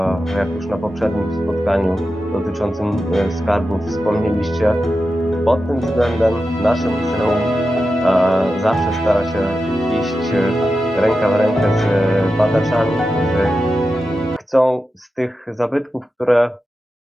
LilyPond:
<<
  \new Staff \with { instrumentName = "Violin section" } { \time 3/4 \key e \major \tempo 4 = 63 r2. | r2. | <b' e''>2. | <b' e''>2. |
<b' cis''>2. | }
  \new Staff \with { instrumentName = "Cello section" } { \time 3/4 \key e \major e,2. | e,2. | r4 gis'4 e'8 gis'8 | e'4 fis'8 gis'4. |
a'8 a'4. fis'8 e'8 | }
  \new Staff \with { instrumentName = "Viola section" } { \time 3/4 \key e \major << { gis'4 b'8 b'8 a'8 gis'8 | gis'4 b'8 b'8 gis'4 | b2. | b2. |
b2. | } \\ { b8 gis4. cis'4 | b8 a8 gis4 gis4 | e'2. | e'2. |
e'2. | } >> }
  \new Staff \with { instrumentName = "Felt piano" } { \time 3/4 \key e \major r2. | r2 r8 b'8 | cis''4. dis''8 e''4 | gis''2 e''8 dis''8 |
e''4. fis''8 gis''4 | }
  \new Staff \with { instrumentName = "Felt piano" } { \time 3/4 \key e \major e,4 <b e' gis'>4 <b e' gis'>4 | e,4 <b e' gis'>4 <b e' gis'>4 | \tuplet 3/2 { e,8 b'8 b8 cis'8 b8 b,8 b8 b'8 b8 } | \tuplet 3/2 { e,8 b'8 b8 cis'8 b8 b,8 b8 b'8 b8 } |
\tuplet 3/2 { a,,8 b'8 cis'8 dis8 cis'8 e,8 cis'8 b'8 cis'8 } | }
>>